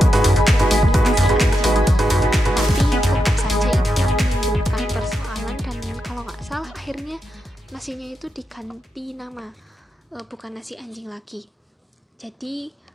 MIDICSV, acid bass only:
0, 0, Header, 1, 2, 480
1, 0, Start_track
1, 0, Key_signature, 5, "minor"
1, 0, Tempo, 465116
1, 970, Time_signature, 4, 2, 24, 8
1, 12975, End_track
2, 0, Start_track
2, 0, Title_t, "Acid bass"
2, 0, Program_c, 0, 38
2, 10, Note_on_c, 0, 54, 81
2, 111, Note_off_c, 0, 54, 0
2, 132, Note_on_c, 0, 44, 76
2, 230, Note_off_c, 0, 44, 0
2, 251, Note_on_c, 0, 42, 104
2, 351, Note_off_c, 0, 42, 0
2, 372, Note_on_c, 0, 44, 75
2, 411, Note_off_c, 0, 44, 0
2, 613, Note_on_c, 0, 44, 75
2, 652, Note_off_c, 0, 44, 0
2, 731, Note_on_c, 0, 56, 75
2, 798, Note_off_c, 0, 56, 0
2, 853, Note_on_c, 0, 56, 76
2, 917, Note_off_c, 0, 56, 0
2, 971, Note_on_c, 0, 44, 82
2, 1038, Note_off_c, 0, 44, 0
2, 1092, Note_on_c, 0, 59, 100
2, 1157, Note_off_c, 0, 59, 0
2, 1209, Note_on_c, 0, 42, 104
2, 1310, Note_off_c, 0, 42, 0
2, 1331, Note_on_c, 0, 44, 75
2, 1371, Note_off_c, 0, 44, 0
2, 1449, Note_on_c, 0, 44, 81
2, 1551, Note_off_c, 0, 44, 0
2, 1689, Note_on_c, 0, 56, 74
2, 1757, Note_off_c, 0, 56, 0
2, 1812, Note_on_c, 0, 56, 75
2, 1877, Note_off_c, 0, 56, 0
2, 1929, Note_on_c, 0, 54, 80
2, 2031, Note_off_c, 0, 54, 0
2, 2052, Note_on_c, 0, 44, 74
2, 2149, Note_off_c, 0, 44, 0
2, 2169, Note_on_c, 0, 42, 103
2, 2271, Note_off_c, 0, 42, 0
2, 2292, Note_on_c, 0, 44, 76
2, 2331, Note_off_c, 0, 44, 0
2, 2531, Note_on_c, 0, 44, 76
2, 2571, Note_off_c, 0, 44, 0
2, 2649, Note_on_c, 0, 56, 75
2, 2717, Note_off_c, 0, 56, 0
2, 2771, Note_on_c, 0, 56, 75
2, 2837, Note_off_c, 0, 56, 0
2, 2889, Note_on_c, 0, 44, 80
2, 2957, Note_off_c, 0, 44, 0
2, 3012, Note_on_c, 0, 59, 100
2, 3077, Note_off_c, 0, 59, 0
2, 3130, Note_on_c, 0, 42, 101
2, 3231, Note_off_c, 0, 42, 0
2, 3253, Note_on_c, 0, 44, 75
2, 3292, Note_off_c, 0, 44, 0
2, 3370, Note_on_c, 0, 44, 79
2, 3471, Note_off_c, 0, 44, 0
2, 3610, Note_on_c, 0, 56, 75
2, 3678, Note_off_c, 0, 56, 0
2, 3732, Note_on_c, 0, 56, 74
2, 3797, Note_off_c, 0, 56, 0
2, 3850, Note_on_c, 0, 54, 79
2, 3951, Note_off_c, 0, 54, 0
2, 3972, Note_on_c, 0, 44, 74
2, 4070, Note_off_c, 0, 44, 0
2, 4090, Note_on_c, 0, 42, 101
2, 4191, Note_off_c, 0, 42, 0
2, 4213, Note_on_c, 0, 44, 74
2, 4252, Note_off_c, 0, 44, 0
2, 4330, Note_on_c, 0, 56, 81
2, 4397, Note_off_c, 0, 56, 0
2, 4452, Note_on_c, 0, 44, 76
2, 4491, Note_off_c, 0, 44, 0
2, 4692, Note_on_c, 0, 56, 74
2, 4757, Note_off_c, 0, 56, 0
2, 4810, Note_on_c, 0, 44, 81
2, 4877, Note_off_c, 0, 44, 0
2, 4932, Note_on_c, 0, 59, 97
2, 4997, Note_off_c, 0, 59, 0
2, 5051, Note_on_c, 0, 42, 100
2, 5151, Note_off_c, 0, 42, 0
2, 5172, Note_on_c, 0, 44, 76
2, 5211, Note_off_c, 0, 44, 0
2, 5290, Note_on_c, 0, 44, 81
2, 5391, Note_off_c, 0, 44, 0
2, 5529, Note_on_c, 0, 56, 75
2, 5597, Note_off_c, 0, 56, 0
2, 5652, Note_on_c, 0, 56, 74
2, 5717, Note_off_c, 0, 56, 0
2, 5769, Note_on_c, 0, 54, 80
2, 5871, Note_off_c, 0, 54, 0
2, 5891, Note_on_c, 0, 44, 75
2, 5989, Note_off_c, 0, 44, 0
2, 6009, Note_on_c, 0, 42, 101
2, 6111, Note_off_c, 0, 42, 0
2, 6132, Note_on_c, 0, 44, 76
2, 6171, Note_off_c, 0, 44, 0
2, 6250, Note_on_c, 0, 56, 80
2, 6317, Note_off_c, 0, 56, 0
2, 6372, Note_on_c, 0, 44, 76
2, 6411, Note_off_c, 0, 44, 0
2, 6611, Note_on_c, 0, 56, 74
2, 6677, Note_off_c, 0, 56, 0
2, 6730, Note_on_c, 0, 44, 81
2, 6797, Note_off_c, 0, 44, 0
2, 6853, Note_on_c, 0, 59, 96
2, 6917, Note_off_c, 0, 59, 0
2, 6970, Note_on_c, 0, 42, 103
2, 7071, Note_off_c, 0, 42, 0
2, 7092, Note_on_c, 0, 44, 73
2, 7131, Note_off_c, 0, 44, 0
2, 7210, Note_on_c, 0, 44, 80
2, 7311, Note_off_c, 0, 44, 0
2, 7449, Note_on_c, 0, 56, 76
2, 7517, Note_off_c, 0, 56, 0
2, 7572, Note_on_c, 0, 56, 75
2, 7637, Note_off_c, 0, 56, 0
2, 7690, Note_on_c, 0, 54, 78
2, 7791, Note_off_c, 0, 54, 0
2, 7813, Note_on_c, 0, 44, 75
2, 7910, Note_off_c, 0, 44, 0
2, 7931, Note_on_c, 0, 42, 101
2, 8032, Note_off_c, 0, 42, 0
2, 8054, Note_on_c, 0, 44, 73
2, 8092, Note_off_c, 0, 44, 0
2, 8171, Note_on_c, 0, 56, 81
2, 8238, Note_off_c, 0, 56, 0
2, 8293, Note_on_c, 0, 44, 75
2, 8332, Note_off_c, 0, 44, 0
2, 8533, Note_on_c, 0, 56, 76
2, 8597, Note_off_c, 0, 56, 0
2, 8650, Note_on_c, 0, 44, 81
2, 8718, Note_off_c, 0, 44, 0
2, 8772, Note_on_c, 0, 59, 93
2, 8837, Note_off_c, 0, 59, 0
2, 8889, Note_on_c, 0, 42, 98
2, 8990, Note_off_c, 0, 42, 0
2, 9013, Note_on_c, 0, 44, 76
2, 9052, Note_off_c, 0, 44, 0
2, 9131, Note_on_c, 0, 44, 81
2, 9231, Note_off_c, 0, 44, 0
2, 9371, Note_on_c, 0, 56, 75
2, 9438, Note_off_c, 0, 56, 0
2, 9492, Note_on_c, 0, 56, 74
2, 9557, Note_off_c, 0, 56, 0
2, 9610, Note_on_c, 0, 54, 80
2, 9711, Note_off_c, 0, 54, 0
2, 9732, Note_on_c, 0, 44, 71
2, 9830, Note_off_c, 0, 44, 0
2, 9850, Note_on_c, 0, 42, 98
2, 9951, Note_off_c, 0, 42, 0
2, 9972, Note_on_c, 0, 44, 74
2, 10011, Note_off_c, 0, 44, 0
2, 10090, Note_on_c, 0, 56, 79
2, 10157, Note_off_c, 0, 56, 0
2, 10213, Note_on_c, 0, 44, 78
2, 10252, Note_off_c, 0, 44, 0
2, 10452, Note_on_c, 0, 56, 73
2, 10517, Note_off_c, 0, 56, 0
2, 12975, End_track
0, 0, End_of_file